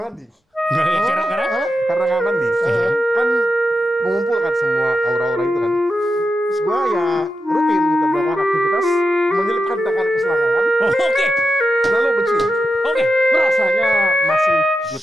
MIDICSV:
0, 0, Header, 1, 2, 480
1, 0, Start_track
1, 0, Key_signature, -5, "minor"
1, 0, Tempo, 1083032
1, 250, Time_signature, 6, 3, 24, 8
1, 735, Tempo, 1149425
1, 1215, Tempo, 1518987
1, 1695, Tempo, 1039861
1, 2655, Tempo, 995025
1, 3135, Tempo, 937500
1, 5055, Tempo, 900901
1, 7088, End_track
2, 0, Start_track
2, 0, Title_t, "Clarinet"
2, 0, Program_c, 0, 71
2, 248, Note_on_c, 0, 75, 47
2, 612, Note_on_c, 0, 73, 33
2, 619, Note_off_c, 0, 75, 0
2, 732, Note_on_c, 0, 72, 38
2, 738, Note_off_c, 0, 73, 0
2, 963, Note_on_c, 0, 70, 44
2, 969, Note_off_c, 0, 72, 0
2, 1691, Note_off_c, 0, 70, 0
2, 1693, Note_on_c, 0, 70, 46
2, 2176, Note_on_c, 0, 65, 40
2, 2183, Note_off_c, 0, 70, 0
2, 2423, Note_on_c, 0, 68, 40
2, 2430, Note_off_c, 0, 65, 0
2, 2785, Note_on_c, 0, 66, 35
2, 2793, Note_off_c, 0, 68, 0
2, 2906, Note_on_c, 0, 65, 36
2, 2914, Note_off_c, 0, 66, 0
2, 3074, Note_off_c, 0, 65, 0
2, 3144, Note_on_c, 0, 63, 48
2, 3509, Note_on_c, 0, 65, 38
2, 3517, Note_off_c, 0, 63, 0
2, 3622, Note_off_c, 0, 65, 0
2, 3625, Note_on_c, 0, 67, 43
2, 3868, Note_on_c, 0, 65, 46
2, 3876, Note_off_c, 0, 67, 0
2, 4112, Note_on_c, 0, 67, 37
2, 4120, Note_off_c, 0, 65, 0
2, 4345, Note_off_c, 0, 67, 0
2, 4348, Note_on_c, 0, 69, 40
2, 4583, Note_on_c, 0, 70, 50
2, 4590, Note_off_c, 0, 69, 0
2, 4945, Note_on_c, 0, 72, 44
2, 4953, Note_off_c, 0, 70, 0
2, 5057, Note_on_c, 0, 73, 47
2, 5065, Note_off_c, 0, 72, 0
2, 5297, Note_on_c, 0, 70, 50
2, 5305, Note_off_c, 0, 73, 0
2, 5653, Note_on_c, 0, 68, 44
2, 5660, Note_off_c, 0, 70, 0
2, 5766, Note_on_c, 0, 70, 43
2, 5774, Note_off_c, 0, 68, 0
2, 6011, Note_off_c, 0, 70, 0
2, 6014, Note_on_c, 0, 72, 61
2, 6483, Note_on_c, 0, 73, 53
2, 6491, Note_off_c, 0, 72, 0
2, 6730, Note_on_c, 0, 75, 56
2, 6738, Note_off_c, 0, 73, 0
2, 6973, Note_off_c, 0, 75, 0
2, 7088, End_track
0, 0, End_of_file